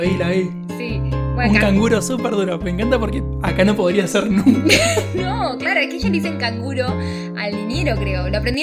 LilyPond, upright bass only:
\new Staff \with { instrumentName = "Upright bass" } { \clef bass \time 4/4 \key f \dorian \tempo 4 = 140 f,,8 r4. c,2 | f,,8 r4. c,2 | c,8 r4. g,2 | c,8 r4. g,2 |
f,8 r4. c,2 | }